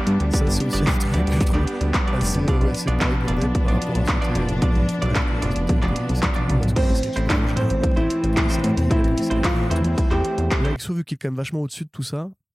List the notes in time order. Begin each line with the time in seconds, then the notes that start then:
Already playing: G2 G3 B3 D4 G4 D5
0.07 G2, closed hi-hat
0.20 D2, closed hi-hat
0.33 G2 B3 D4 G4 D5, kick, closed hi-hat
0.47 G1, closed hi-hat
0.60 closed hi-hat
0.73 G1 G2 B3 D4 G4 D5, closed hi-hat
0.87 kick, clap, closed hi-hat
1.13 D2 G2 B3 D4 G4 D5, closed hi-hat
1.27 D2, closed hi-hat
1.41 kick, closed hi-hat
1.54 D2 G2 B3 D4 G4 D5, clap, closed hi-hat
1.67 closed hi-hat
1.81 D2, closed hi-hat
1.94 kick, clap, closed hi-hat
2.07 G2 B3 D4 G4 D5, closed hi-hat
2.21 F1, closed hi-hat
2.34 F1, closed hi-hat
2.47 B2 F3 B3 D4 F4 D5, kick, closed hi-hat
2.61 B1, closed hi-hat
2.75 closed hi-hat
2.87 B1 B2 B3 D4 F4 D5, closed hi-hat
3.01 kick, clap, closed hi-hat
3.28 F1 B2 B3 D4 F4 D5, closed hi-hat
3.41 B1, closed hi-hat
3.55 kick, closed hi-hat
3.68 B1 B2 B3 D4 F4 D5, closed hi-hat
3.82 closed hi-hat
3.95 B1, closed hi-hat
4.08 kick, clap, closed hi-hat
4.21 B2 B3 D4 F4 D5, closed hi-hat
4.35 F1, closed hi-hat
4.49 F1, closed hi-hat
4.61 B2 B3 D4 F4 D5, kick, closed hi-hat
4.75 B1, closed hi-hat
4.89 closed hi-hat
5.02 B1 B2 B3 D4 F4 D5, closed hi-hat
5.16 kick, clap, closed hi-hat
5.42 F1 B2 B3 D4 F4 D5, closed hi-hat
5.56 F1, closed hi-hat
5.69 kick, closed hi-hat
5.82 F1 B2 B3 D4 F4 D5, clap, closed hi-hat
5.96 closed hi-hat
6.09 B1, closed hi-hat
6.23 kick, clap, closed hi-hat, high tom
6.35 B2 B3 D4 F4 D5, closed hi-hat, high tom
6.50 B1, closed hi-hat, mid tom
6.63 B1, closed hi-hat, mid tom
6.76 A2 E3 A3 C4 E4 C5, kick, closed hi-hat, crash
6.90 A1, closed hi-hat
7.03 closed hi-hat
7.16 A1 A2 A3 C4 E4 C5, closed hi-hat
7.30 D4, kick, clap, closed hi-hat
7.56 A2 A3 C4 E4 C5, closed hi-hat
7.70 A1, closed hi-hat
7.83 kick, closed hi-hat
7.96 A1 A2 A3 C4 E4 C5, closed hi-hat
8.10 closed hi-hat
8.24 A1, closed hi-hat
8.37 kick, clap, closed hi-hat
8.50 A2 A3 C4 E4 C5, closed hi-hat
8.64 A2, closed hi-hat
8.77 E2, closed hi-hat
8.90 A2 A3 C4 E4 C5, kick, closed hi-hat
9.04 A1, closed hi-hat
9.18 closed hi-hat
9.30 A1 A2 A3 C4 E4 C5, closed hi-hat
9.44 F4, kick, clap, closed hi-hat
9.70 E2 A2 A3 C4 E4 C5, closed hi-hat
9.84 E2, closed hi-hat
9.98 kick, closed hi-hat
10.11 E2 A2 A3 C4 E4 G4 C5, clap, closed hi-hat
10.25 closed hi-hat
10.38 E2, closed hi-hat
10.51 kick, clap, closed hi-hat
10.64 A2 A3 C4 E4 C5, closed hi-hat